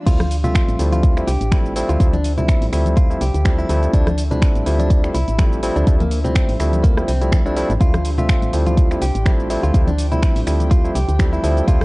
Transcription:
0.06 D2 F3 G3 A3 C4 D4 E4 F4 G4 C5 E5, kick, closed hi-hat, crash, shaker
0.20 cross-stick, closed hi-hat, high conga, shaker
0.31 open hi-hat, shaker
0.44 F3 G3 A3 C4 F4 E5, closed hi-hat, low conga, shaker
0.55 finger snap, kick, closed hi-hat, shaker
0.68 A1, closed hi-hat, shaker
0.79 D2 F3 G3 A3 C4 E4, open hi-hat, shaker
0.92 F4, closed hi-hat, high conga, shaker
1.03 kick, closed hi-hat, shaker
1.17 F3 G3 A3 C4 E4, finger snap, shaker
1.27 C2 G4, open hi-hat, shaker
1.41 A1, closed hi-hat, shaker
1.51 F3 G3 A3 C4 E4, finger snap, kick, closed hi-hat, high conga, shaker
1.66 shaker
1.76 F3 G3 A3 C4 E4, open hi-hat, shaker
1.89 D2 F4, closed hi-hat, shaker
2.00 D2 F3 G3 A3 C4 E4, kick, closed hi-hat, shaker
2.13 D4, closed hi-hat, high conga, shaker
2.24 open hi-hat, shaker
2.37 F3 G3 A3 C4 E4, closed hi-hat, low conga, shaker
2.48 finger snap, kick, closed hi-hat, shaker
2.62 A1, open hi-hat, shaker
2.72 D2 F3 G3 A3 C4 E4, finger snap, open hi-hat, shaker
2.86 closed hi-hat, high conga, shaker
2.97 F4, kick, closed hi-hat, shaker
3.10 F3 G3 A3 C4 E4, shaker
3.21 C2 G4, open hi-hat, shaker
3.34 D2, closed hi-hat, shaker
3.45 F3 G3 A3 C4 E4, finger snap, kick, closed hi-hat, high conga, shaker
3.58 E4, shaker
3.69 D2 F3 G3 A3 C4 E4, open hi-hat, shaker
3.83 closed hi-hat, shaker
3.93 D2 F3 A3 C4 D4 E4, kick, closed hi-hat, shaker
4.07 cross-stick, closed hi-hat, high conga, shaker
4.18 open hi-hat, shaker
4.31 F3 G3 A3 C4 D4 E4, closed hi-hat, low conga, shaker
4.42 finger snap, kick, closed hi-hat, shaker
4.55 A1, closed hi-hat, shaker
4.66 D2 F3 G3 A3 C4 E4, open hi-hat, shaker
4.79 D4, closed hi-hat, high conga, shaker
4.90 kick, closed hi-hat, shaker
5.04 F3 G3 A3 C4 E4, finger snap, shaker
5.14 C2 E4, open hi-hat, shaker
5.28 A1, closed hi-hat, shaker
5.39 F3 G3 A3 C4 E4, finger snap, kick, closed hi-hat, high conga, shaker
5.53 shaker
5.63 F3 G3 A3 C4 E4, open hi-hat, shaker
5.76 D2 D4, closed hi-hat, shaker
5.87 D2 F3 G3 A3 C4 E4, kick, closed hi-hat, shaker
6.00 A#3, closed hi-hat, high conga, shaker
6.11 open hi-hat, shaker
6.24 F3 G3 A3 C4 E4, closed hi-hat, low conga, shaker
6.35 finger snap, kick, closed hi-hat, shaker
6.49 A1, open hi-hat, shaker
6.60 D2 F3 G3 A3 C4 E4, finger snap, open hi-hat, shaker
6.73 closed hi-hat, high conga, shaker
6.84 A#3, kick, closed hi-hat, shaker
6.97 F3 G3 A3 C4 E4, cross-stick, shaker
7.08 C2 C4, open hi-hat, shaker
7.21 F3 G3 A3 C4 E4, closed hi-hat, shaker
7.32 finger snap, kick, closed hi-hat, high conga, shaker
7.46 F3 G3 A3 C4 D4 E4, shaker
7.56 F3 G3 A3 C4 E4, open hi-hat, shaker
7.70 A1, closed hi-hat, shaker
7.80 D2 F3 G3 A3 C4 E4 F4 G5, kick, closed hi-hat, shaker
7.94 cross-stick, closed hi-hat, high conga, shaker
8.05 open hi-hat, shaker
8.18 F3 G3 A3 C4 F4 E5, closed hi-hat, low conga, shaker
8.29 finger snap, kick, closed hi-hat, shaker
8.42 A1, closed hi-hat, shaker
8.53 D2 F3 G3 A3 C4 E4, open hi-hat, shaker
8.66 F4, closed hi-hat, high conga, shaker
8.77 kick, closed hi-hat, shaker
8.91 F3 G3 A3 C4 E4, finger snap, shaker
9.02 C2 G4, open hi-hat, shaker
9.15 A1, closed hi-hat, shaker
9.26 F3 G3 A3 C4 E4, finger snap, kick, closed hi-hat, high conga, shaker
9.40 shaker
9.50 F3 G3 A3 C4 E4, open hi-hat, shaker
9.63 D2 F4, closed hi-hat, shaker
9.74 D2 F3 G3 A3 C4 E4, kick, closed hi-hat, shaker
9.87 D4, closed hi-hat, high conga, shaker
9.98 open hi-hat, shaker
10.12 F3 G3 A3 C4 E4, closed hi-hat, low conga, shaker
10.23 finger snap, kick, closed hi-hat, shaker
10.36 A1, open hi-hat, shaker
10.47 D2 F3 G3 A3 C4 E4, finger snap, open hi-hat, shaker
10.60 closed hi-hat, high conga, shaker
10.71 F4, kick, closed hi-hat, shaker
10.84 F3 G3 A3 C4 E4, shaker
10.95 C2 G4, open hi-hat, shaker
11.08 D2, closed hi-hat, shaker
11.19 F3 G3 A3 C4 E4, finger snap, kick, closed hi-hat, high conga, shaker
11.33 E4, shaker
11.43 D2 F3 G3 A3 C4 E4, open hi-hat, shaker
11.57 closed hi-hat, shaker
11.68 D2 C4 E4 F4, kick, closed hi-hat, shaker
11.81 high conga

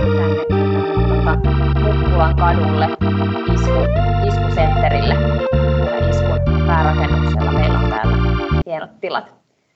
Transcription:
Already playing: D4 D#4 A#4
0.03 G2 A#4
0.50 G2 D4 D#4 G4 A4
0.97 A#1
1.44 C#2 A#3 E4 G4
1.75 A#3 E4 G4
2.06 C#2
2.37 A#3 E4 G4
2.54 G2
3.01 G2 A#3 E4 G4
3.48 A#1
3.67 C5
3.83 D5
3.96 G1 A#3 F4 A4 F5
4.27 A#3 F4 A4
4.58 G1 G5
4.76 F5
4.90 A#3 F4 A4
5.06 D2 D5
5.40 C5
5.52 D2 A#3 F4 A4
5.87 D5
6.00 F1
6.46 D#2 D4 F4 G4
6.77 D4 F4 A#4
7.10 D#2
7.40 D4 F4 A4
7.57 A#1
8.04 A#1 D4 F4 G4
8.51 D#2

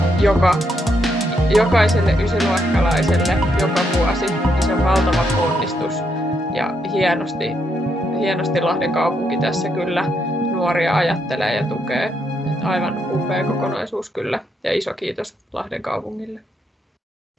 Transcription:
Already playing: F2 A#3 D#5 F5
0.01 F3
0.19 C4 D#4, kick
0.36 F2 C3
0.53 D#3, closed hi-hat
0.61 closed hi-hat
0.70 closed hi-hat, high woodblock
0.78 closed hi-hat
0.87 A#3, kick, closed hi-hat
1.04 snare
1.21 D#3, closed hi-hat
1.38 D#3, kick
1.47 D#4
1.55 F3, closed hi-hat, high woodblock
1.61 high woodblock
1.66 high woodblock
1.72 F2 D#4, high woodblock
1.78 high woodblock
1.83 high woodblock
1.89 C3, closed hi-hat
2.06 D#3, kick
2.28 G#4
2.40 A#3, snare
2.57 closed hi-hat, high woodblock
2.74 D#3, kick
2.91 D#3, closed hi-hat
2.97 closed hi-hat
3.03 closed hi-hat
3.08 F2 F3, closed hi-hat
3.14 closed hi-hat
3.20 closed hi-hat
3.25 D#4, kick, closed hi-hat
3.31 kick
3.37 kick
3.42 C3, kick, high woodblock
3.48 kick
3.54 kick
3.59 D#3, closed hi-hat
3.76 snare
3.94 A#3, kick, closed hi-hat
4.28 D#3, closed hi-hat
4.45 C2 F3, high woodblock
4.62 A#3, closed hi-hat
4.79 C2 F3
4.96 A#3, snare, closed hi-hat
5.13 F1 A#2, snare
5.30 closed hi-hat, mid tom, high woodblock
5.34 high woodblock
5.38 high woodblock
5.43 high woodblock
5.47 D#3 G#5, high woodblock
5.51 high woodblock
5.55 high woodblock
5.60 high woodblock
5.75 A#3
5.81 A#3 C#4
6.15 D#3
6.32 D#3
6.49 F#3
6.83 C#3
7.00 D#3
7.34 A#3
7.43 F#4
7.86 D#3
8.03 F#3
8.37 C#3
8.54 D#3
8.88 A#3
9.22 D#3
9.39 D#3
9.56 F#3
9.90 C#3
10.07 D#3
10.41 A#3
10.75 D#3
10.92 C#3 D#3
11.09 F3 G#3
11.26 C4 D#4
11.43 C#3
11.61 D#3
11.95 A#3
12.29 D#3
12.46 D#3
12.60 F3 F4
12.80 D#4
12.97 C#3
13.14 D#3
13.38 D#5
13.48 A#3

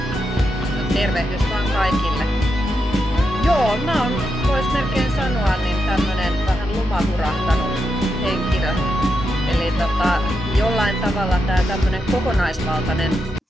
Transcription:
Already playing: B0 B1 F#2 B2 D#4 F#4 B4 G#5
0.13 B0 B1 F#2 B2 F#4 F#5, closed hi-hat
0.39 F#1 B1 F#2 B2 F#4 F#5, kick, closed hi-hat
0.63 F#1 B1 F#2 B2 F#4 F#5, closed hi-hat
0.89 G#1 B1 F#2 B2, snare, closed hi-hat
1.16 F#1 B1 F#2 B2, closed hi-hat
1.40 G#1 G#2 D#3 G#3 B3 D#4 G#4 B4, kick, closed hi-hat
1.65 G#2 D#3 G#3 G#4 C#5, closed hi-hat
1.91 G#1 G#2 D#3 G#3, snare, closed hi-hat
2.15 G#1 G#2 D#3 G#3 B3 B4, closed hi-hat
2.41 G#1 G#2 D#3 G#3, kick, closed hi-hat
2.67 G#1 G#2 D#3 G#3, closed hi-hat
2.92 G#1 G#2 D#3 G#3, snare, closed hi-hat
3.15 A#1 G#2 D#3 F#4 C#5, kick, closed hi-hat
3.19 G#3
3.42 B0 B1 F#2 B2 D#4 F#4 B4, kick, crash
3.57 snare
3.66 B1 F#2 B2 B3 B4, closed hi-hat
3.93 B0 B1 F#2 B2, snare, closed hi-hat
4.17 B0 B1 F#2 B2 D#4 D#5, closed hi-hat
4.42 F#1 B1 F#2 B2 F#4 C#5, kick, closed hi-hat
4.69 F#1 B1 F#2 B2, closed hi-hat
4.81 D#4 D#5
4.95 G#1 B1 F#2 B2, snare, closed hi-hat
5.19 G1 B1 F#2 B2 F#4 F#5, closed hi-hat
5.45 G#1 G#2 D#3 G#3 D#4 G#4 B4 D#5, kick, closed hi-hat
5.62 snare
5.71 G#2 D#3 G#3, closed hi-hat
5.96 G#1 G#2 D#3 G#3 D#4 D#5, snare, closed hi-hat
6.21 G#1 G#2 D#3 G#3, closed hi-hat
6.47 G#1 G#2 D#3 G#3, kick, closed hi-hat
6.73 G#1 G#2 D#3 G#3, closed hi-hat
6.97 G#1 G#2 D#3 G#3, snare, closed hi-hat
7.22 A#1 G#2 D#3 G#3 F#4 C#5, closed hi-hat
7.49 B0 B1 F#2 B2 D#4 F#4 B4, kick, closed hi-hat
7.75 B1 F#2 B2 B3 B4, closed hi-hat
7.99 B0 B1 F#2 B2, snare, closed hi-hat
8.25 B0 B1 F#2 B2 D#4 D#5, closed hi-hat
8.50 F#1 B1 F#2 B2, kick, closed hi-hat
8.76 F#1 B1 F#2 B2 F#4 C#5, closed hi-hat
9.01 G#1 B1 F#2 B2, snare, closed hi-hat
9.26 G1 B1 F#2 B2 B3 B4, closed hi-hat
9.50 G#1 G#2 D#3 G#3 D#4 D#5, kick, closed hi-hat
9.54 D#4 G#4 B4
9.67 snare
9.76 G#2 D#3 G#3 G#4 C#5, closed hi-hat
10.04 G#1 G#2 D#3 G#3, snare, closed hi-hat
10.29 A#1 G#2 D#3 G#3 B3 B4, closed hi-hat
10.54 B0 B1 F#2 B2 B3 D#4 F#4 B4, kick, closed hi-hat
10.80 B0 B1 F#2 B2, closed hi-hat
11.05 B0 B1 F#2 B2, snare, closed hi-hat
11.31 G#1 B1 F#2 B2, kick, closed hi-hat
11.57 B0 B1 F#2 B2 D#4 F#4 B4, kick, crash
11.70 closed hi-hat
11.82 B0 B1 F#2, kick, closed hi-hat
12.07 D1 D2 A2 D3, snare, closed hi-hat
12.33 B0 B1 F#2, kick, closed hi-hat
12.59 B0 B1 F#2 B2, closed hi-hat
12.73 snare, closed hi-hat
12.84 D1 D2 A2 D3, closed hi-hat
12.98 closed hi-hat
13.09 B1 F#2, snare, closed hi-hat
13.25 closed hi-hat
13.35 B1 F#2

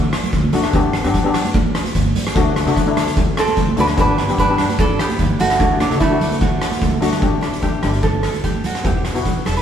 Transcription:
Already playing: A3 D4 F#4
0.13 cross-stick, closed hi-hat
0.23 closed hi-hat, high conga, low conga
0.32 D2, kick, closed hi-hat
0.44 high conga
0.53 G#1 A3 D4 F#4, closed hi-hat, low conga
0.64 cross-stick, closed hi-hat
0.73 G1 B3 D4 G4, kick, closed hi-hat
0.93 cross-stick, closed hi-hat
1.04 G2 B3 D4 G4, closed hi-hat
1.14 kick, closed hi-hat
1.24 B3 D4 G4
1.34 cross-stick, closed hi-hat, low conga
1.45 closed hi-hat, high conga
1.54 kick, closed hi-hat, high conga
1.75 cross-stick, closed hi-hat
1.84 closed hi-hat, high conga
1.95 G1, kick, closed hi-hat
2.05 high conga
2.15 A1, closed hi-hat, low conga
2.27 cross-stick, closed hi-hat
2.35 D2 A3 D4 F#4, kick, closed hi-hat
2.56 cross-stick, closed hi-hat
2.66 D3 A3 D4 F#4, closed hi-hat
2.76 kick, closed hi-hat
2.86 A3 D4 E4
2.97 cross-stick, closed hi-hat, low conga
3.07 closed hi-hat, high conga
3.16 kick, closed hi-hat, high conga
3.37 C4 A4, cross-stick, closed hi-hat
3.47 closed hi-hat, high conga
3.57 D2, kick, closed hi-hat
3.69 high conga
3.76 D2 A3 D4 F#4 B4, closed hi-hat, low conga
3.88 cross-stick, closed hi-hat
3.97 G1 B3 D4 G4 B4, kick, closed hi-hat
4.18 cross-stick, closed hi-hat
4.28 G2 B3 D4 G4, closed hi-hat
4.38 D4 B4, kick, closed hi-hat
4.49 B3 D4 G4
4.58 cross-stick, closed hi-hat, low conga
4.70 closed hi-hat, high conga
4.78 D4 A4, kick, closed hi-hat, high conga
4.99 B3 G4, cross-stick, closed hi-hat
5.09 closed hi-hat, high conga
5.19 G1, kick, closed hi-hat
5.30 high conga
5.39 G1 A3 F#4, closed hi-hat, low conga
5.50 cross-stick, closed hi-hat
5.59 D2 A3 D4 F#4, kick, closed hi-hat
5.80 F#3 D4, cross-stick, closed hi-hat, high conga
5.90 D3 A3 D4 F#4, closed hi-hat
6.00 A3 E4, kick, closed hi-hat
6.10 A3 D4 F#4
6.21 closed hi-hat, low conga
6.31 closed hi-hat, high conga
6.41 A3 F#4, kick, closed hi-hat
6.62 cross-stick, closed hi-hat
6.71 closed hi-hat, high conga
6.80 D2, kick, closed hi-hat, high conga
6.91 high conga
7.01 D2 A3 D4 F#4, closed hi-hat, low conga
7.12 cross-stick, closed hi-hat, low conga
7.21 G1 A3 D4 G4, kick, closed hi-hat
7.41 D4, cross-stick, closed hi-hat
7.53 G1, closed hi-hat
7.62 A3 D4 G4, kick, closed hi-hat
7.83 G1 A3 D4 G4, cross-stick, closed hi-hat, low conga
7.94 closed hi-hat
8.03 A4, kick, closed hi-hat
8.14 high conga
8.23 cross-stick, closed hi-hat
8.34 G1, closed hi-hat, high conga
8.44 G4, kick, closed hi-hat
8.54 high conga
8.64 G2 F#4, closed hi-hat, low conga
8.75 cross-stick, closed hi-hat
8.83 E1 B3 E4 G4, kick, closed hi-hat
9.05 cross-stick, closed hi-hat
9.14 E1 B3 E4 F#4, closed hi-hat
9.25 kick, closed hi-hat
9.45 E1 A4, cross-stick, closed hi-hat, low conga
9.57 B4, closed hi-hat

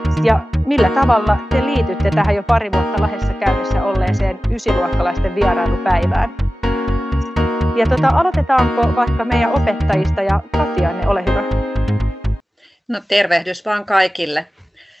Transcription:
Already playing: A#3 D#4 F#4 A#4
0.05 D#2
0.17 D#3
0.29 D#2
0.53 D#2
0.78 D#2 A#3 D#4 F#4 A#4
1.02 D#2
1.27 C#2
1.51 D#2 A#3 D#4 G4 A#4
1.76 D#2
2.00 D#2
2.12 D#3
2.24 D#2
2.49 D#2
2.73 D#2 A#3 D#4 G4 A#4
2.97 D#2
3.22 G1
3.46 G#1 C4 D#4 G#4 C5
3.71 G#1
3.95 G#1
4.07 G#2
4.19 G#1
4.44 G#1
4.68 G#1 C4 D#4 G#4 C5
4.93 G#1
5.17 F1
5.41 F#1 A#3 C#4 F#4 A#4
5.66 F#1
5.90 F#1
6.02 F#2
6.15 F#1
6.39 F#1
6.63 F#1 A#3 C#4 F#4 A#4
6.88 F#1
7.12 C#2
7.36 D#2 A#3 D#4 F#4 A#4
7.61 D#2
7.85 D#2
7.97 D#3
8.10 D#2
8.34 D#2
8.58 D#2 A#3 D#4 F#4 A#4
8.83 D#2
9.07 C#2
9.32 D#2 A#3 D#4 G4 A#4
9.56 D#2
9.80 D#2
9.93 D#3
10.05 D#2
10.29 D#2
10.54 D#2 A#3 D#4 G4 A#4
10.78 D#2
11.02 G1
11.27 G#1 C4 D#4 G#4 C5
11.51 G#1
11.76 G#1
11.88 G#2
12.00 G#1
12.24 G#1

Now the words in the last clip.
ja millä tavalla te liitytte tähän jo pari vuotta lähdessä käynnissä olleeseen ysiluokkalaisten vierailupäivään. Ja tota, aloitetaanko vaikka meidän opettajista ja Katianne, ole hyvä. No tervehdys vaan kaikille.